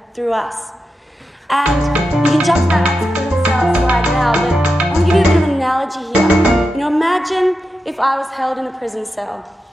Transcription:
1.66 upright bass A#1, grand piano D3 D4 D5, high bongo, high conga, high timbale, maracas
1.80 high bongo, high conga, maracas
1.95 grand piano F3 F4 F5, high bongo, high conga, high timbale, claves, maracas
2.10 upright bass A#2, grand piano D3 D4 D5, high bongo, high conga, maracas
2.25 high bongo, high conga, high timbale, maracas
2.40 grand piano F3 F4 F5, high conga, high timbale, claves, maracas
2.55 upright bass F2, high bongo, low bongo, high conga, low timbale, maracas
2.70 grand piano F3 F4 F5, high bongo, high conga, high timbale, maracas
2.86 high bongo, high timbale, claves, maracas
3.01 grand piano A3 A4 A5, high bongo, maracas
3.15 high bongo, high conga, high timbale, maracas
3.30 upright bass F2, grand piano C4 C5 C6, high bongo, high conga, maracas
3.45 grand piano A3 A4 A5, high bongo, high conga, low conga, high timbale, claves, maracas
3.59 grand piano F3 F4 F5, high conga, maracas
3.74 upright bass A#1, high bongo, low bongo, high conga, high timbale, low timbale, maracas
3.89 grand piano F3 F4 F5, high bongo, high conga, high timbale, claves, maracas
4.04 grand piano D3 D4 D5, high bongo, high conga, high timbale, maracas
4.21 high bongo, high conga, maracas
4.34 grand piano F3 F4 F5, high bongo, high conga, high timbale, claves, maracas
4.50 upright bass F2, grand piano D3 D4 D5, high bongo, high conga, maracas
4.65 high bongo, high conga, high timbale, maracas
4.80 grand piano F3 F4 F5, high conga, high timbale, claves, maracas
4.95 upright bass F2, high bongo, low bongo, high conga, maracas
5.10 grand piano F3 F4 F5, high bongo, high conga, high timbale, maracas
5.24 upright bass F2, grand piano D#4 F4 A4, high bongo, high conga, high timbale, claves, maracas
6.15 upright bass F2, grand piano D#4 F4 A4, high bongo, high conga, high timbale, claves, maracas
6.30 upright bass F2, grand piano D#4 F4 A4, high bongo, high conga, high timbale, claves, maracas
6.45 upright bass A#1, grand piano A#3 F4 A4 A#4 D5 F5, low bongo, low conga, low timbale, claves, maracas

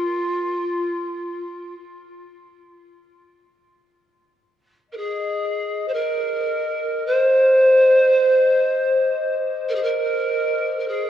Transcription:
Already playing: pan flute F4
4.87 glass harmonica D#5
4.92 pan flute A#4
4.96 pan flute G#4
5.88 pan flute C5
5.93 pan flute A#4
7.06 pan flute C5
8.56 glass harmonica C5
9.69 pan flute A#4
9.75 pan flute G#4
9.82 pan flute A#4
10.79 pan flute A#4
10.88 pan flute G#4

